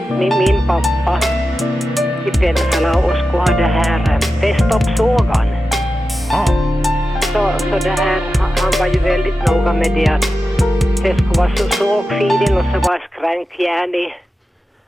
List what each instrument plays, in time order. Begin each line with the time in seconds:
Already playing: fm electric piano G3 F4 A4 A#4, string section A#3, grand piano G5
0.09 fm electric piano C3 A#3 D#4 D5, string section D3 E3 C4
0.17 fm electric piano E4
0.31 grand piano A5
0.46 808-style bass C2, kick, closed hi-hat
0.78 grand piano A#5
0.84 grand piano A5, closed hi-hat
1.15 grand piano D#5
1.21 grand piano E5, snare, closed hi-hat
1.59 fm electric piano C3 A#3 E4 D5, closed hi-hat
1.81 closed hi-hat
1.97 grand piano D5, closed hi-hat
2.34 808-style bass C2, kick, closed hi-hat
2.55 grand piano C5, snare
2.71 grand piano D5, snare, closed hi-hat
2.94 808-style bass C2, kick
3.09 grand piano D5
3.46 808-style bass A#1, fm electric piano A#2 E3 A3 C5 D5, string section C4, grand piano F5, kick, closed hi-hat
3.84 closed hi-hat
4.06 808-style bass D2, kick
4.21 snare, closed hi-hat
4.59 808-style bass A#1, fm electric piano A#2 E3 A3 C5 F5, kick, closed hi-hat
4.72 closed hi-hat
4.81 kick, closed hi-hat
4.97 closed hi-hat
5.19 808-style bass A#1, kick
5.34 kick, closed hi-hat
5.71 grand piano G5, snare, closed hi-hat
6.10 open hi-hat
6.30 grand piano A5
6.47 808-style bass D1, fm electric piano D3 D4 F4 C5, string section F4, kick, closed hi-hat
6.84 grand piano A5, closed hi-hat
7.15 grand piano G5
7.22 grand piano F5, snare, closed hi-hat
7.59 fm electric piano D3 D4 E4 C5, closed hi-hat
7.67 fm electric piano F4
7.81 closed hi-hat
7.97 grand piano D5, closed hi-hat
8.35 808-style bass D1, kick, closed hi-hat
8.56 grand piano C5, snare
8.72 grand piano D5, snare, closed hi-hat
8.94 808-style bass D1, kick
9.03 grand piano E5
9.10 grand piano D5
9.41 grand piano G5
9.47 808-style bass G1, string section F3 A#3 G4, fm electric piano G3 F4 A4 A#4, grand piano F5, kick, closed hi-hat
9.84 closed hi-hat
10.06 808-style bass G1, kick
10.22 snare, closed hi-hat
10.59 808-style bass G1, fm electric piano G3 F4 A4 A#4, kick, closed hi-hat
10.81 kick, closed hi-hat
10.96 808-style bass A#1, closed hi-hat
11.19 808-style bass G1, kick
11.34 kick, closed hi-hat
11.57 snare
11.71 grand piano G5, snare, closed hi-hat
12.09 string section C3 E3 D4, fm electric piano C3 A#3 E4 D5
12.30 grand piano A5
12.47 808-style bass C2, kick, closed hi-hat
12.83 grand piano A5, closed hi-hat